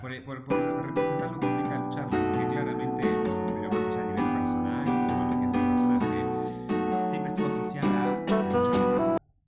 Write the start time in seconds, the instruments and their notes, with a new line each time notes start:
0.50 upright bass E2, nylon-string guitar E3 D4 G4 B4
0.96 nylon-string guitar D4 G4 B4
1.19 upright bass B1
1.41 upright bass B1, nylon-string guitar B2 D4 G4 B4
1.65 upright bass B1
2.11 nylon-string guitar A3 D#4 F#4
2.33 upright bass B1, nylon-string guitar B2
3.02 upright bass F#2, nylon-string guitar A3 D#4 F#4
3.25 upright bass F#2, nylon-string guitar F#3
3.48 upright bass F#2
3.71 nylon-string guitar A3 D#4 F#4
4.17 upright bass E2, nylon-string guitar E3 B3 D4 G4, shaker
4.40 shaker
4.85 upright bass B1, nylon-string guitar B3 D4 G4, shaker
5.08 upright bass B1, nylon-string guitar B2, shaker
5.31 upright bass B1, shaker
5.53 nylon-string guitar B3 D4 G4, shaker
5.77 shaker
6.00 upright bass B1, nylon-string guitar B2 A3 D#4 F#4, shaker
6.23 shaker
6.46 shaker
6.69 upright bass F#2, nylon-string guitar A3 D#4 F#4, shaker
6.91 nylon-string guitar F#3
7.37 nylon-string guitar A3 D#4 F#4
7.82 upright bass E2, nylon-string guitar E3 G3 D4 F#4, kick, closed hi-hat, shaker
8.05 vibraphone B4, closed hi-hat, shaker
8.28 nylon-string guitar G3 D4 F#4, tenor saxophone A3, cross-stick, closed hi-hat, shaker
8.50 upright bass B1, tenor saxophone B3, kick, closed hi-hat, shaker
8.73 upright bass B1, nylon-string guitar B2 G3 D4 F#4, kick, cross-stick, closed hi-hat, shaker
8.96 upright bass B1, tenor saxophone E4, closed hi-hat, shaker